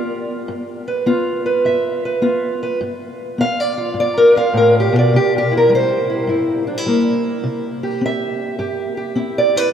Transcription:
0.00 0.46 B3 medium
0.00 0.51 F4 soft
0.00 1.09 D5 medium
0.48 1.03 G2 medium
0.88 1.45 B4 medium
1.06 1.61 B3 medium
1.06 2.21 F4 medium
1.46 2.04 B4 medium
1.65 2.19 G2 medium
1.65 2.79 E5 medium
2.05 2.62 B4 medium
2.22 2.77 B3 medium
2.22 2.78 F4 medium
2.63 2.79 B4 medium
2.81 3.35 G2 medium
3.38 3.92 B3 medium
3.38 3.60 F5 loud
3.60 3.97 D5 medium
3.78 4.35 F4 soft
3.94 4.49 G2 medium
4.00 4.37 D5 medium
4.18 4.36 A#4 medium
4.36 5.10 F4 soft
4.36 4.75 F5 medium
4.53 4.92 A2 medium
4.57 4.75 A#4 medium
4.80 4.96 G4 medium
4.93 5.11 B2 medium
4.99 5.15 D5 medium
5.14 5.67 C3 medium
5.14 5.33 G4 medium
5.38 5.54 G4 medium
5.51 6.09 E4 soft
5.57 5.73 A#4 medium
5.69 6.24 G3 medium
5.75 8.03 C5 medium
6.10 6.29 E4 soft
6.27 6.81 G2 medium
6.27 6.67 E4 soft
6.67 6.78 D4 soft
6.78 7.44 E4 soft
6.86 7.40 G3 medium
6.86 9.16 A#3 soft
7.44 7.97 C3 medium
7.83 8.59 G4 soft
8.01 8.55 C4 medium
8.06 9.38 E5 medium
8.59 9.12 G2 medium
8.59 8.96 G4 soft
8.97 9.57 G4 soft
9.15 9.70 C4 medium
9.15 9.55 E4 soft
9.38 9.73 D5 medium
9.56 9.72 E4 soft
9.56 9.73 B4 medium

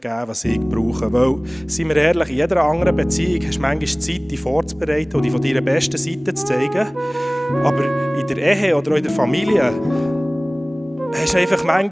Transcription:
0.44 2.76 C#2 medium
0.44 2.76 E3 soft
0.44 2.77 G#3 medium
0.44 2.77 B3 soft
0.48 2.78 D#4 soft
0.48 2.78 F#4 medium
2.79 5.11 C#2 medium
2.79 5.11 E3 soft
2.79 5.12 G#3 medium
2.79 5.13 B3 medium
2.84 5.13 D#4 medium
2.84 5.14 G#4 medium
5.14 7.46 C#3 medium
5.14 7.47 B3 medium
5.14 7.48 D#4 medium
5.18 7.48 E4 medium
5.18 7.49 F#4 medium
6.36 6.89 G#4 medium
6.95 7.12 B4 medium
7.14 7.55 B4 medium
7.49 9.81 C#3 medium
7.49 8.66 B3 soft
7.49 8.67 D#4 soft
7.54 8.68 E4 soft
7.54 8.68 F#4 medium
7.54 8.41 C#5 medium
8.89 9.07 F#3 soft
8.89 9.07 D#4 soft
9.08 9.27 G#3 soft
9.08 9.27 E4 medium
9.08 9.44 E5 medium
9.28 9.46 F#4 medium
9.48 9.67 B3 soft
9.48 9.66 G#4 medium
9.48 9.84 B5 medium
9.67 10.04 E4 soft
9.67 9.89 C#5 soft
9.85 11.81 D#3 medium
9.85 11.81 B3 medium
9.85 11.81 C#4 medium
9.89 9.94 F4 soft
9.89 11.81 C#5 medium
9.95 11.81 G4 medium
10.99 11.09 C5 medium
11.07 11.67 A#4 medium
11.66 11.81 C#5 medium

